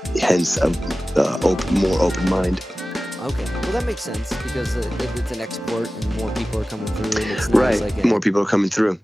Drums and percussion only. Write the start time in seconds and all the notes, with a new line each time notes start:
0.05 kick, closed hi-hat, ride, shaker
0.22 snare, closed hi-hat, ride
0.31 shaker
0.39 closed hi-hat, open hi-hat, shaker
0.56 kick, closed hi-hat, ride
0.65 snare, shaker
0.74 kick, closed hi-hat, ride, shaker
0.82 cross-stick
0.91 snare, closed hi-hat, ride
1.00 cross-stick, closed hi-hat, shaker
1.08 closed hi-hat, ride, shaker
1.17 snare, closed hi-hat
1.25 closed hi-hat, ride
1.34 shaker
1.42 kick, snare, closed hi-hat, ride, shaker
1.51 cross-stick, ride
1.59 snare, closed hi-hat, ride
1.68 kick, cross-stick, snare, ride, shaker
1.76 snare, closed hi-hat, ride, shaker
1.85 snare, ride
1.93 kick, closed hi-hat, crash, ride
2.10 closed hi-hat, ride, shaker
2.19 cross-stick, snare
2.27 snare, closed hi-hat, ride
2.36 cross-stick, closed hi-hat
2.44 kick, closed hi-hat, ride, shaker
2.53 snare
2.61 closed hi-hat, ride
2.70 cross-stick
2.78 closed hi-hat, ride, shaker
2.95 snare, closed hi-hat, ride
3.04 shaker
3.12 closed hi-hat, open hi-hat, shaker
3.29 kick, closed hi-hat, ride
3.38 snare
3.46 closed hi-hat, ride, shaker
3.55 cross-stick
3.63 snare, closed hi-hat, ride
3.72 cross-stick, closed hi-hat
3.80 kick, closed hi-hat, ride, shaker
3.89 snare
3.97 closed hi-hat, ride
4.14 kick, snare, closed hi-hat, ride, shaker
4.24 ride
4.31 snare, closed hi-hat, ride
4.40 kick, cross-stick, shaker
4.48 closed hi-hat, ride, shaker
4.65 kick, closed hi-hat, ride
4.82 closed hi-hat, ride, shaker
4.91 cross-stick, snare
5.00 snare, closed hi-hat, ride
5.09 cross-stick, closed hi-hat
5.17 kick, closed hi-hat, ride, shaker
5.26 snare
5.34 closed hi-hat, ride
5.43 cross-stick
5.51 closed hi-hat, ride, shaker
5.68 snare, closed hi-hat, ride
5.77 shaker
5.85 closed hi-hat, open hi-hat, shaker
6.02 kick, closed hi-hat, ride
6.11 snare
6.19 closed hi-hat, ride, shaker
6.28 cross-stick
6.36 snare, closed hi-hat, ride
6.45 cross-stick, closed hi-hat
6.53 kick, closed hi-hat, ride, shaker
6.62 snare
6.70 closed hi-hat, ride
6.87 kick, closed hi-hat, ride, shaker
6.96 cross-stick, snare
7.04 snare, closed hi-hat, ride
7.13 kick, cross-stick, shaker
7.21 closed hi-hat, ride, shaker
7.38 kick, closed hi-hat, ride
7.55 closed hi-hat, ride, shaker
7.64 cross-stick, snare
7.72 snare, closed hi-hat, ride
7.81 cross-stick, closed hi-hat
7.89 kick, closed hi-hat, ride, shaker
7.99 snare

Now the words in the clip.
hence a uh, open more open mind. Okay, well that makes sense because uh, it's an export and more people are coming through, and it's not right. like a, more people are coming through.